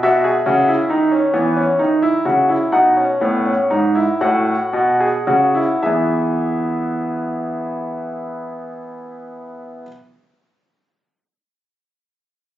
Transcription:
<<
  \new Staff \with { instrumentName = "Grand piano" } { \time 12/8 \key e \major \tempo 4. = 35 << { e''2. fis''4. fis''4. | <b e' e''>1. | } \\ { fis'16 gis'16 fis'16 e'16 dis'16 cis'16 b16 cis'16 dis'16 e'16 fis'16 e'16 dis'16 cis'16 b16 cis'16 dis'16 e'16 fis'8. gis'16 fis'16 e'16 | gis'1. | } >> }
  \new Staff \with { instrumentName = "Grand piano" } { \clef bass \time 12/8 \key e \major b,8 cis8 dis8 e8 dis8 cis8 b,8 a,8 gis,8 a,8 b,8 cis8 | e1. | }
>>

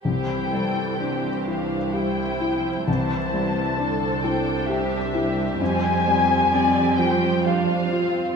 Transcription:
<<
  \new Staff \with { instrumentName = "Violin section" } { \time 3/4 \key c \major \tempo 4 = 65 g''4. f''8 g''4 | a''4. g''8 e''4 | aes''4. g''8 f''4 | }
  \new Staff \with { instrumentName = "Violin section" } { \time 3/4 \key c \major << { c''4 c''4 c''4 | c''4 c''2 | c''4 d''8 c''8 c''4 | } \\ { g'8 a'8 g'4 e'4 | e'4 a'4 g'8 g'8~ | g'2 f'4 | } >> }
  \new Staff \with { instrumentName = "Felt piano" } { \time 3/4 \key c \major c,8 g8 d'8 e8 g'8 e'8 | c,8 g8 d'8 e'8 g'8 e'8 | f,8 g8 c'8 f'8 g'8 f'8 | }
  \new Staff \with { instrumentName = "Viola section" } { \time 3/4 \key c \major << { e'4 c'8 d'8 e'4 | c'4 d'2 | c'8 c'8 c'4 d'8 c'8 | } \\ { e2 g8 f8 | e8 e8 d8 g4.~ | g2. | } >> }
  \new Staff \with { instrumentName = "Cello section" } { \clef bass \time 3/4 \key c \major c,2. | c,2. | f,2. | }
>>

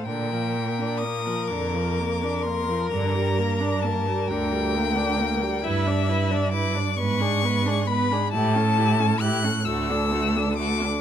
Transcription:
<<
  \new Staff \with { instrumentName = "Violin" } { \time 6/8 \key g \minor \tempo 4. = 44 g''4 ees'''8 d'''4 c'''8 | bes''4 a''8 g''4. | \key d \major e''4 d'''8 cis'''4 b''8 | a''4 fis'''8 e'''4 d'''8 | }
  \new Staff \with { instrumentName = "Violin" } { \time 6/8 \key g \minor bes'2.~ | bes'2. | \key d \major b'16 d''16 b'16 d''16 b'16 d''16 b'16 gis'16 b'16 gis'16 b'16 gis'16 | g'16 a'16 g'16 a'16 g'16 a'16 fis'16 a'16 fis'16 a'16 fis'16 a'16 | }
  \new Staff \with { instrumentName = "Viola" } { \time 6/8 \key g \minor d16 f16 bes16 d'16 bes16 f16 d16 f16 bes16 d'16 bes16 f16 | d16 g16 bes16 d'16 bes16 g16 d16 g16 bes16 d'16 bes16 g16 | \key d \major e'16 d'16 e'16 d'16 e'16 d'16 b16 d'16 b16 d'16 b16 d'16 | e'16 cis'16 e'16 cis'16 e'16 cis'16 a16 d'16 a16 d'16 a16 d'16 | }
  \new Staff \with { instrumentName = "Cello" } { \clef bass \time 6/8 \key g \minor bes,4. f,4. | g,4. d,4. | \key d \major g,4. gis,4. | a,4. d,4. | }
>>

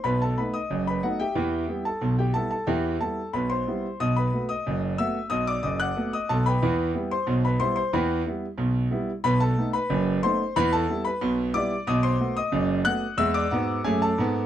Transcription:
<<
  \new Staff \with { instrumentName = "Grand piano" } { \time 2/4 \key e \minor \tempo 4 = 91 <b' b''>16 <a' a''>16 <b' b''>16 <dis'' dis'''>8 <b' b''>16 <fis' fis''>16 <g' e'' g''>16~ | <g' e'' g''>8. <a' a''>8 <g' g''>16 <a' a''>16 <a' a''>16 | <g' e'' g''>8 <a' a''>8 <b' b''>16 <c'' c'''>8. | <dis'' dis'''>16 <b' b''>8 <dis'' dis'''>8. <e'' e'''>8 |
<dis'' dis'''>16 <d'' d'''>16 <dis'' dis'''>16 <fis'' fis'''>8 <dis'' dis'''>16 <a' a''>16 <b' g'' b''>16~ | <b' g'' b''>8. <c'' c'''>8 <b' b''>16 <c'' c'''>16 <c'' c'''>16 | <b' g'' b''>8 r4. | <b' b''>16 <a' a''>8 <b' b''>8. <c'' c'''>8 |
<b' b''>16 <a' a''>8 <b' b''>8. <d'' d'''>8 | <dis'' dis'''>16 <c'' c'''>8 <dis'' dis'''>8. <fis'' fis'''>8 | <e'' e'''>16 <d'' d'''>16 <fis' fis''>8 <gis' gis''>16 <a' a''>8. | }
  \new Staff \with { instrumentName = "Grand piano" } { \clef bass \time 2/4 \key e \minor <b,, b,>8 <a b dis'>8 <fis,, fis,>8 <a b dis'>8 | <e, e>8 <g b e'>8 <b,, b,>8 <g b e'>8 | <e, e>8 <g b e'>8 <b,, b,>8 <g b e'>8 | <b,, b,>8 <a b fis'>8 <fis,, fis,>8 <a b fis'>8 |
<b,, b,>8 <fis,, fis,>8 <a b fis'>8 <b,, b,>8 | <e, e>8 <g b e'>8 <b,, b,>8 <g b e'>8 | <e, e>8 <g b e'>8 <b,, b,>8 <g b e'>8 | <b,, b,>8 <a b dis'>8 <fis,, fis,>8 <a b dis'>8 |
<e, e>8 <g b e'>8 <b,, b,>8 <g b e'>8 | <b,, b,>8 <a b fis'>8 <fis,, fis,>8 <a b fis'>8 | <e, gis>8 <gis, b>8 <fis, a>8 <gis, b>8 | }
>>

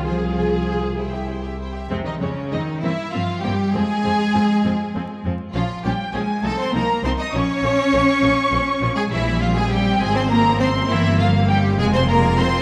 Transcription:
<<
  \new Staff \with { instrumentName = "Violin section" } { \time 6/8 \key f \minor \tempo 4. = 67 aes''16 f''16 aes''16 f''16 aes''16 f''16 g''16 e''16 g''16 e''16 g''16 e''16 | c''16 ees''16 des''8 ees''8 e''8 f''8 g''8 | aes''2~ aes''8 r8 | f''8 g''8 aes''8 a''16 c'''16 bes''8 c'''16 ees'''16 |
des'''2~ des'''8. aes''16 | e''8 f''16 aes''16 g''8 aes''16 c'''16 bes''8 c'''8 | e''8 f''8 g''8 aes''16 c'''16 bes''8 c'''8 | }
  \new Staff \with { instrumentName = "Violin section" } { \time 6/8 \key f \minor <f' c''>16 aes'16 <f' c''>16 aes'16 <f' c''>16 aes'16 <e' c''>16 <g' e''>16 <e' c''>16 <g' e''>16 <e' c''>16 <g' e''>16 | c'16 ees'16 des'8 ees'8 e'8 f'8 g'8 | aes'2~ aes'8 r8 | f'8 g'8 aes'8 a'16 c''16 bes'8 c''16 ees''16 |
des''2~ des''8. aes'16 | e'8 f'16 aes'16 g'8 aes'16 c''16 bes'8 c''8 | e'8 f'8 g'8 aes'16 c''16 bes'8 c''8 | }
  \new Staff \with { instrumentName = "French horn section" } { \time 6/8 \key f \minor <f' aes'>4. <e' g'>4 r8 | r2. | r2. | r2. |
r2. | r2. | r2. | }
  \new Staff \with { instrumentName = "Viola section" } { \time 6/8 \key f \minor << { aes'2~ aes'16 r8. | c'8 c'8 c'8 c'8 c'8 c'8 | c'8 c'8 c'8 c'8 c'8 c'8 | des'8 des'8 des'8 ees'8 ees'8 ees'8 |
des'8 des'8 des'8 des'8 des'8 des'8 | c'2.~ | c'4. f'4. | } \\ { r2. | aes8 aes8 aes8 bes8 bes8 bes8 | f8 f8 f8 f8 f8 f8 | f8 f8 f8 f8 f8 f8 |
f8 f8 f8 f8 f8 f8 | g4. f4. | bes4. aes4. | } >> }
  \new Staff \with { instrumentName = "Cello section" } { \clef bass \time 6/8 \key f \minor f4. r4. | c16 ees16 des8 ees8 e8 f8 g8 | aes2~ aes8 r8 | f8 g8 aes8 a16 c'16 bes8 c'16 ees'16 |
des'2~ des'8. aes16 | e8 f16 aes16 g8 aes16 c'16 bes8 c'8 | e8 f8 g8 aes16 c'16 bes8 c'8 | }
  \new Staff \with { instrumentName = "Double bass section" } { \clef bass \time 6/8 \key f \minor c,2~ c,8 r8 | f,8 f,8 f,8 g,8 g,8 g,8 | f,8 f,8 f,8 f,8 f,8 f,8 | bes,,8 bes,,8 bes,,8 c,8 c,8 c,8 |
bes,,8 bes,,8 bes,,8 bes,,8 bes,,8 bes,,8 | bes,,4. aes,,4. | g,,4. f,,4. | }
>>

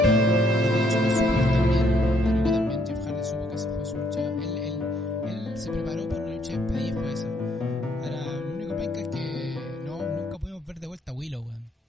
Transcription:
<<
  \new Staff \with { instrumentName = "Steel-string acoustic guitar" } { \time 6/8 \key g \mixolydian \tempo 4. = 46 d''8 r2 r8 | r2. | r2. | r2. | }
  \new Staff \with { instrumentName = "Violin" } { \time 6/8 \key g \mixolydian c''2~ c''8 r8 | r2. | r2. | r2. | }
  \new Staff \with { instrumentName = "String section" } { \clef bass \time 6/8 \key g \mixolydian <c f a e'>2. | r2. | r2. | r2. | }
  \new Staff \with { instrumentName = "Nylon-string guitar" } { \clef bass \time 6/8 \key g \mixolydian << { r8 a8 a16 e'8. a8 a16 e'16 | r16 d'4. d'4~ d'16 | r16 c'4. c'4~ c'16 | r16 c'4. c'4~ c'16 | } \\ { a,16 f8 f8. a,16 f8 f8. | g,8 d8 g,8 g,8 d8 g,8 | a,8 e8 e,8 a,8 e8 a,16 b,16 | c8 e8 g,8 c8 e8 g,8 | } >> }
  \new Staff \with { instrumentName = "Upright bass" } { \clef bass \time 6/8 \key g \mixolydian a,4. c,4. | r2. | r2. | r2. | }
>>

